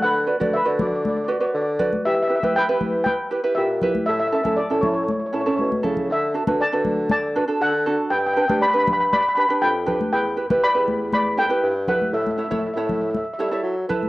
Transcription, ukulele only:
\new Staff \with { instrumentName = "Ukulele" } { \time 4/4 \key e \dorian \tempo 4 = 119 r8 <fis' b' d''>16 <fis' b' d''>16 r16 <fis' b' d''>8. r8 <fis' b' d''>16 <fis' b' cis''>8 r16 <fis' b' d''>8 | r8 <e' g' b'>16 <e' g' b'>16 r16 <e' g' b'>8. r8 <e' g' b'>16 <e' g' b'>8 r16 <e' g' b'>8 | r8 <cis' e' a'>16 <cis' e' a'>16 r16 <cis' e' a'>8. r8 <cis' e' a'>16 <cis' e' a'>8 r16 <cis' e' a'>8 | r8 <d' fis' a'>16 <d' fis' b'>16 r16 <d' fis' b'>8. r8 <d' fis' b'>16 <d' fis' a'>8 r16 <d' fis' a'>8 |
r8 <d' g' b'>16 <d' g' b'>16 r16 <d' g' b'>8. r8 <d' g' b'>16 <d' g' b'>8 r16 <d' g' b'>8 | r8 <e' g' b'>16 <e' g' b'>16 r16 <e' g' b'>8. r8 <e' g' a'>16 <e' g' b'>8 r16 <e' g' b'>8 | r8 <e' a' cis''>16 <e' a' cis''>16 r16 <e' a' cis''>8. r8 <e' a' cis''>16 <e' a' cis''>8 r16 <e' a' b'>8 | }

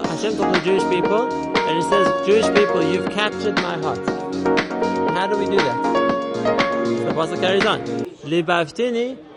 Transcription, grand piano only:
\new Staff \with { instrumentName = "Grand piano" } { \time 4/4 \key ees \minor \tempo 4 = 119 r4. bes'8 bes'4 bes'8. des''16~ | des''8. ees''16 des''2 r4 | r4. bes'8 bes'4 bes'8. des''16~ | des''8. ees''16 des''2 r4 | }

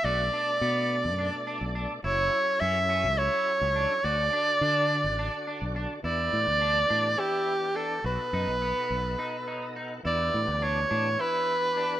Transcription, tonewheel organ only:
\new Staff \with { instrumentName = "Tonewheel organ" } { \time 7/8 \key e \dorian \tempo 4 = 105 << { r2. r8 | r2. r8 | r2. r8 | r2. r8 |
r2 r8 cis''16 dis''16 fis''8 | r2. r8 | } \\ { <b, a d' d''>2.~ <b, a d' d''>8 | <fis cis' e' a'>2.~ <fis cis' e' a'>8 | <d d' fis' d''>2.~ <d d' fis' d''>8 | <e b d' g'>2.~ <e b d' g'>8 |
<b, b dis' a'>2.~ <b, b dis' a'>8 | <e b d' g'>2.~ <e b d' g'>8 | } >> }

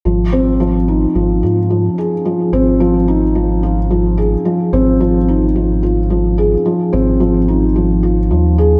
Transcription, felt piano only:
\new Staff \with { instrumentName = "Felt piano" } { \clef bass \time 4/4 \key aes \major \tempo 4 = 109 f8 c'8 f8 ees'8 f8 f'8 f8 aes'8 | f8 c'8 f8 ees'8 f8 f'8 f8 aes'8 | f8 c'8 f8 ees'8 f8 f'8 f8 aes'8 | f8 c'8 f8 ees'8 f8 f'8 f8 aes'8 | }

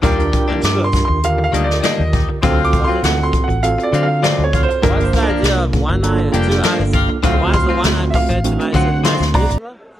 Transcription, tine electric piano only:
\new Staff \with { instrumentName = "Tine electric piano" } { \time 4/4 \key d \phrygian \tempo 4 = 100 <d' f' g' bes'>2 <d f' g' bes'>2 | <c' eis' fis' a'>2 <c' eis' fis' a'>2 | <bes d' f' bes'>2 <bes d' f' a'>2 | <a c' eis' fis'>2 <a c' d' fis'>2 | }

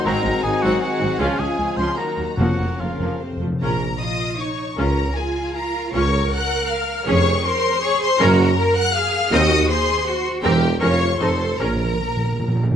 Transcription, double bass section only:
\new Staff \with { instrumentName = "Double bass section" } { \clef bass \time 3/4 \key bes \minor \tempo 4 = 157 aes,,8 aes,,8 aes,,8 aes,,8 r8 aes,,8 | des,8 des,8 des,8 des,8 r8 ees,8 | f,,8 f,,8 f,,8 f,,8 r8 f,,8 | bes,,4 r2 |
des,4 r2 | des,4 r2 | f,4 r2 | ges,4 r2 |
ees,4 r2 | e,4 f,4 f,4 | bes,,4 r2 | }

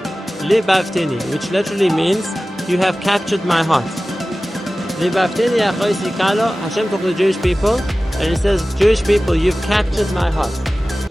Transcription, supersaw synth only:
\new Staff \with { instrumentName = "Supersaw synth" } { \time 4/4 \key c \major \tempo 4 = 130 <g d' e' c'' e''>8. <g d' e' c'' g''>8. <g d' e' c'' g''>8 <g d' e' c'' e''>8. <g d' e' c'' g''>8. <g d' e' c'' g''>8 | <g d' e' c'' e''>8. <g d' e' c'' g''>8. <g d' e' c'' g''>8 <g d' e' c'' e''>8. <g d' e' c'' g''>8. <g d' e' c'' g''>8 | <g d' e' c'' e''>8. <g d' e' c'' g''>16 <g d' e' c'' e''>8. <g d' e' c'' g''>16 <g d' e' c'' e''>8. <g d' e' c'' g''>16 <g d' e' c'' e''>8. <g d' e' c'' g''>16 | <g d' e' c'' e''>8 <g d' e' c'' e''>8 <g d' e' c'' e''>8 <g d' e' c'' e''>8 <g d' e' c'' e''>8 <g d' e' c'' e''>8 <g d' e' c'' e''>8 <g d' e' c'' e''>8 |
<g d' e' c'' e''>8. <g d' e' c'' g''>8. <g d' e' c'' g''>8. <g d' e' c'' e''>16 r8 <g d' e' c'' e''>8 <g d' e' c'' g''>8 | <g d'>8. <g d' e' c'' g''>8. <g d' e' c'' g''>8. <g d' e' c'' e''>16 r8 <g d' e' c'' e''>8 <g d' e' c'' g''>8 | }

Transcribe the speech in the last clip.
Li baftini, which literally means you have captured my heart. Li baftini achoisi kalo. Hashem talking to the Jewish people, and He says, "Jewish people, you've captured my heart."